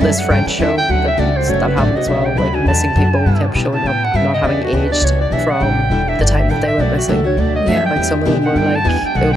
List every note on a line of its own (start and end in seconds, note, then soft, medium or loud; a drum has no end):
0.00 0.29 F#2 medium
0.00 0.10 E3 medium
0.00 0.11 G3 medium
0.00 0.11 C#4 loud
0.00 0.11 E4 loud
0.00 0.11 A4 loud
0.00 0.20 E5 medium
0.19 0.33 F#5 loud
0.30 0.46 G2 medium
0.30 0.49 E3 medium
0.30 0.49 G3 medium
0.30 0.49 C#4 medium
0.30 0.49 E4 medium
0.30 0.50 A4 medium
0.30 0.48 G5 loud
0.46 0.62 B4 medium
0.46 muted upright bass stroke soft
0.59 0.88 E2 medium
0.59 0.70 E3 medium
0.59 0.70 G3 medium
0.59 0.70 C#4 loud
0.59 0.70 E4 loud
0.59 0.71 A4 loud
0.59 0.77 E5 medium
0.75 0.88 C#4 soft
0.75 0.88 E4 medium
0.75 0.88 A4 medium
0.75 0.92 G5 loud
0.88 1.17 D2 medium
0.88 1.07 D3 medium
0.88 1.07 F#3 medium
0.88 1.08 A3 medium
0.88 1.08 C#4 medium
0.88 1.08 F#4 medium
0.88 1.08 A4 medium
0.88 1.07 F#5 loud
1.08 1.21 E5 loud
1.18 1.47 C#2 medium
1.18 1.28 D3 medium
1.18 1.29 F#3 medium
1.18 1.29 A3 loud
1.18 1.29 C#4 medium
1.18 1.29 F#4 loud
1.18 1.28 A4 loud
1.18 1.38 D5 medium
1.37 1.51 C5 medium
1.47 1.76 F#1 medium
1.47 1.66 D3 medium
1.47 1.67 F#3 medium
1.47 1.67 A3 medium
1.47 1.67 C#4 medium
1.47 1.67 F#4 medium
1.47 1.67 A4 medium
1.47 1.66 C#5 loud
1.67 1.81 B4 medium
1.77 1.93 A1 loud
1.77 1.88 D3 loud
1.77 1.88 F#3 medium
1.77 1.88 A3 loud
1.77 1.88 C#4 loud
1.77 1.88 F#4 medium
1.77 1.88 A4 medium
1.77 1.97 D5 medium
1.94 2.06 A3 soft
1.94 2.08 C#4 medium
1.94 2.07 F#4 medium
1.94 2.10 D#5 medium
1.94 muted upright bass stroke soft
2.06 2.35 B1 medium
2.06 2.26 B2 medium
2.06 2.26 F#3 medium
2.06 2.26 A3 medium
2.06 2.26 D4 medium
2.06 2.26 F#4 medium
2.06 2.27 E5 medium
2.25 2.39 G5 medium
2.36 2.65 D2 medium
2.36 2.47 B2 medium
2.36 2.47 F#3 medium
2.36 2.47 A3 medium
2.36 2.48 D4 medium
2.36 2.48 F#4 medium
2.36 2.56 B5 loud
2.53 2.65 A3 soft
2.53 2.65 D4 soft
2.53 2.65 F#4 medium
2.53 2.67 G#5 medium
2.65 2.94 E2 medium
2.65 2.85 B2 medium
2.65 2.85 F#3 medium
2.65 2.85 A3 medium
2.65 2.85 D4 medium
2.65 2.85 F#4 medium
2.65 3.51 A5 loud
2.95 3.24 F#2 medium
2.95 3.06 B2 medium
2.95 3.06 F#3 medium
2.95 3.06 A3 medium
2.95 3.06 D4 loud
2.95 3.06 F#4 loud
3.26 3.54 G2 medium
3.26 3.44 G3 medium
3.26 3.44 B3 medium
3.26 3.45 E4 medium
3.26 3.45 G4 medium
3.55 3.83 B2 medium
3.55 3.65 G3 medium
3.55 3.65 B3 medium
3.55 3.66 E4 medium
3.55 3.66 G4 medium
3.73 3.84 B3 soft
3.73 3.84 E4 medium
3.73 3.84 G4 medium
3.73 3.89 A5 medium
3.84 4.13 A2 medium
3.84 4.03 G3 medium
3.84 4.04 B3 medium
3.84 4.04 E4 medium
3.84 4.04 G4 medium
3.84 4.05 G5 medium
4.04 4.17 F#5 loud
4.14 4.42 G2 medium
4.14 4.24 G3 medium
4.14 4.24 B3 medium
4.14 4.25 E4 medium
4.14 4.25 G4 loud
4.14 4.32 E5 medium
4.34 4.48 D#5 medium
4.43 4.71 E2 medium
4.43 4.62 E3 medium
4.43 4.63 B3 medium
4.43 4.63 D4 medium
4.43 4.63 G4 medium
4.43 4.62 D5 medium
4.63 4.77 F#4 medium
4.72 5.01 D2 medium
4.72 4.83 E3 medium
4.72 4.83 B3 medium
4.72 4.83 D4 medium
4.72 4.84 G4 medium
4.72 4.91 B4 medium
4.90 5.01 B3 soft
4.90 5.02 D4 medium
4.90 5.02 G4 medium
4.90 5.06 D5 loud
5.01 5.30 C#2 medium
5.01 5.21 E3 medium
5.01 5.21 B3 medium
5.01 5.21 D4 medium
5.01 5.22 G4 medium
5.01 5.20 C#5 medium
5.21 5.35 D5 medium
5.31 5.60 B1 medium
5.31 5.42 E3 medium
5.31 5.42 B3 medium
5.31 5.42 D4 loud
5.31 5.42 G4 medium
5.31 5.52 E5 medium
5.50 5.64 F#5 loud
5.60 5.89 A1 medium
5.60 5.79 D3 medium
5.60 5.80 G3 medium
5.60 5.80 D4 medium
5.60 5.80 E4 medium
5.60 5.80 A4 medium
5.60 6.10 G5 loud
5.90 6.19 E1 medium
5.90 6.01 D3 medium
5.90 6.01 G3 medium
5.90 6.01 D4 medium
5.90 6.01 E4 medium
5.90 6.01 A4 medium
6.07 6.20 D4 soft
6.07 6.20 E4 medium
6.07 6.19 A4 medium
6.07 6.23 E5 medium
6.19 6.48 G1 medium
6.19 6.39 D3 medium
6.19 6.39 G3 medium
6.19 6.39 D4 medium
6.19 6.40 E4 medium
6.19 6.40 A4 medium
6.19 6.38 D5 medium
6.38 6.52 E5 medium
6.49 6.77 A1 medium
6.49 6.60 D3 medium
6.49 6.60 G3 medium
6.49 6.60 D4 medium
6.49 6.60 E4 medium
6.49 6.61 A4 medium
6.49 6.67 G5 loud
6.67 6.82 E5 medium
6.78 7.07 B1 medium
6.78 6.97 B2 medium
6.78 6.98 F#3 medium
6.78 6.98 A3 medium
6.78 6.98 D4 medium
6.78 6.98 F#4 medium
6.78 6.98 B4 medium
6.78 6.97 D5 medium
6.97 7.12 F#4 medium
7.08 7.36 C#2 medium
7.08 7.18 B2 medium
7.08 7.19 F#3 medium
7.08 7.19 A3 medium
7.08 7.19 D4 medium
7.08 7.19 F#4 medium
7.08 7.26 A4 medium
7.08 7.19 B4 medium
7.24 7.37 A3 soft
7.24 7.37 D4 medium
7.24 7.37 F#4 medium
7.24 7.42 C#5 medium
7.37 7.66 D2 medium
7.37 7.56 B2 medium
7.37 7.56 F#3 medium
7.37 7.57 A3 medium
7.37 7.57 D4 medium
7.37 7.57 F#4 medium
7.37 7.57 B4 medium
7.37 7.55 D5 medium
7.56 7.70 D#5 medium
7.66 7.95 F#2 medium
7.66 7.77 B2 medium
7.66 7.77 F#3 medium
7.66 7.77 A3 medium
7.66 7.78 D4 medium
7.66 7.78 F#4 medium
7.66 7.78 B4 loud
7.66 7.85 E5 loud
7.86 8.12 G5 loud
7.96 8.25 E2 medium
7.96 8.15 E3 medium
7.96 8.15 G3 medium
7.96 8.15 B3 medium
7.96 8.16 D4 medium
7.96 8.16 E4 medium
7.96 8.16 G4 medium
7.96 8.16 B4 medium
8.25 8.55 B2 medium
8.25 8.36 E3 loud
8.25 8.36 G3 medium
8.25 8.37 B3 medium
8.25 8.37 D4 loud
8.25 8.37 E4 loud
8.25 8.37 G4 loud
8.25 8.37 B4 medium
8.42 8.55 B3 soft
8.42 8.55 D4 medium
8.42 8.55 G4 medium
8.42 8.59 F#5 medium
8.55 8.84 G2 medium
8.55 8.75 E3 medium
8.55 8.75 G3 medium
8.55 8.75 B3 medium
8.55 8.75 D4 medium
8.55 8.75 E4 medium
8.55 8.75 G4 medium
8.55 8.75 B4 medium
8.55 8.77 G5 medium
8.76 8.90 A5 loud
8.84 9.01 E2 medium
8.84 8.95 E3 medium
8.84 8.96 G3 medium
8.84 8.95 B3 medium
8.84 8.95 D4 loud
8.84 8.96 E4 medium
8.84 8.96 G4 loud
8.84 8.96 B4 loud
8.84 9.04 G#5 loud
9.02 9.18 G5 medium
9.02 muted upright bass stroke soft
9.14 9.36 B1 medium
9.14 9.33 B2 medium
9.14 9.34 F#3 medium
9.14 9.34 A3 medium
9.14 9.34 D4 medium
9.14 9.34 F#4 medium
9.14 9.34 B4 medium
9.14 9.33 F#5 medium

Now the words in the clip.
this French show that that happened as well. Like missing people kept showing up, not having aged from the time that they went missing. Yeah. Like some of them were like it would